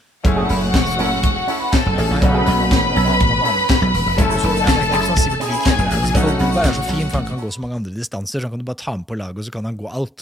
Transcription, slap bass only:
0.25 F#1
0.50 F#1
0.74 E1
1.00 F#1
1.24 E1
1.86 F#1
1.98 A1
2.11 A#1
2.22 B1
2.47 B1
2.71 A1
2.96 B1
3.21 A1
3.82 B1
3.94 E1
4.06 F1
4.19 F#1
4.44 F#1
4.68 E1
4.93 F#1
5.17 E1
5.79 F#1
5.91 A1
6.03 A#1
6.15 B1
6.40 B1
6.64 A1
6.89 B1
7.14 A1
7.75 B1
7.88 A1
7.99 A#1

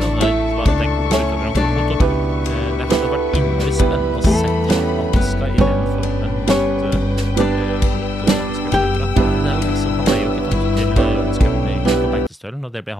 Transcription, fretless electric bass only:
Already playing: A1
0.65 C#2
1.55 B1
2.00 C#2
3.33 C#2
4.24 E2
5.14 F#1
5.58 G1
6.93 G1
8.72 F#1
9.17 G1
10.51 G1
11.40 B1

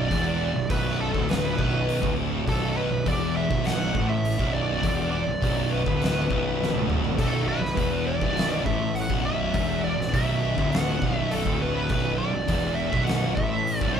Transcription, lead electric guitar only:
Already playing: D5
0.70 B4
1.01 A4
1.30 B4
2.49 A4
2.69 A4
2.77 B4
3.08 D5
3.36 E5
3.66 F#5
4.09 E5
4.54 D5
5.11 D5
5.70 B4
7.18 A4
7.48 B4
8.07 D5
8.66 E5
8.95 F#5
9.25 E5
9.84 D5
10.14 E5
10.71 F#5
11.18 E5
11.31 A4
11.62 B4
12.18 D5
12.75 E5
13.04 F#5
13.35 E5
13.78 D5
13.94 D5

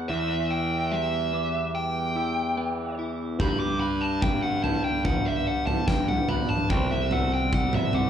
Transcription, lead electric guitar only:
0.09 E5
0.51 G5
0.92 E5
1.75 G5
3.41 B5
3.60 D6
3.80 B5
4.01 A5
4.22 G5
4.42 F#5
4.64 A5
4.84 G5
5.05 F#5
5.25 E5
5.47 F#5
5.67 A5
5.87 G5
6.08 F#5
6.29 B5
6.49 A5
6.70 G5
6.91 E5
7.12 F#5
7.33 G5
7.54 F#5
7.75 E5
7.95 F#5

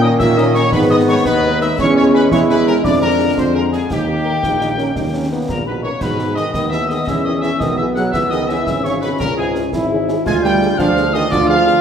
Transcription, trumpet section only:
0.03 D#5
0.19 E5
0.38 D#5
0.54 C#5
0.73 B4
0.89 D#5
1.09 C#5
1.25 B4
1.60 E5
1.78 C#5
1.96 C#5
2.14 B4
2.31 C#5
2.49 B4
2.67 A#4
2.85 D5
3.02 A#4
3.38 C5
3.54 A#4
3.72 G#4
3.91 G4
5.49 A#4
5.67 B4
5.83 C#5
6.01 B4
6.35 D#5
6.52 D#5
6.70 E5
6.88 D#5
7.06 E5
7.24 D#5
7.40 E5
7.58 D#5
7.77 E5
7.94 F#5
8.11 E5
8.29 D#5
8.48 E5
8.83 C#5
9.01 B4
9.19 A#4
9.36 G#4
10.26 G#5
10.44 G5
10.79 F5
11.14 D#5
11.30 D5
11.49 F5

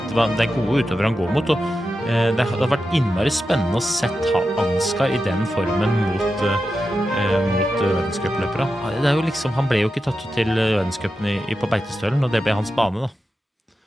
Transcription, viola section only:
Already playing: F3 C4
0.11 D3 A#3
0.30 F3
0.50 D3
0.69 F3
0.88 D3
1.08 F3
1.27 D#4
1.46 F4
1.83 G4
2.01 A#4
2.30 G4
2.38 G#4
2.66 G4
2.74 F4
3.11 D#4
3.48 D#4
3.66 F4
4.02 G4
4.20 A#4
4.48 G4
4.56 A#4
4.84 G#4
4.92 G4
5.29 D#4
5.65 F4
5.83 G4
6.18 G#4
6.37 C5
6.65 G#4
6.73 F4
6.90 G#4
7.08 C5
7.27 A#4
7.45 D5
7.73 A#4
7.82 G4
8.10 G#4
8.18 G4
8.55 F4
8.93 F4
9.31 D#4
10.07 F#3 D#4
10.26 F#3 D#4
10.45 F#3 D#4
10.62 F#3 D#4
10.80 F#3 D#4
10.98 F#3 D#4
11.16 D#3 D#4
11.35 D#3 D#4
11.53 D#3 D#4
11.71 D#3 D#4
11.89 D#3 D#4
12.07 D#3 D#4
12.25 A#3 D4
12.44 A#3 D4
12.62 A#3 D4
12.80 A#3 D4

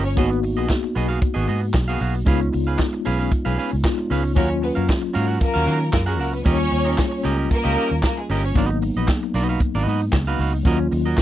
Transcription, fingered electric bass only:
Already playing: G1
0.17 G#1
0.58 A#1
0.96 B1
1.36 G#1
1.49 G#2
1.74 B1
2.01 B1
2.27 C#2
2.54 C#2
3.07 B1
3.46 B1
3.73 C#2
4.11 C#2
4.37 D#2
4.77 F#2
5.16 G#2
5.56 D#2
5.67 D#3
5.93 F#2
6.20 C#2
6.46 D#2
6.72 D#2
7.25 C#2
7.65 C#2
7.91 D#2
8.30 G1
8.56 G#1
8.96 A#1
9.34 B1
9.75 G#1
9.86 G#2
10.13 C#2
10.39 C#2
10.65 D#2
10.92 D#2

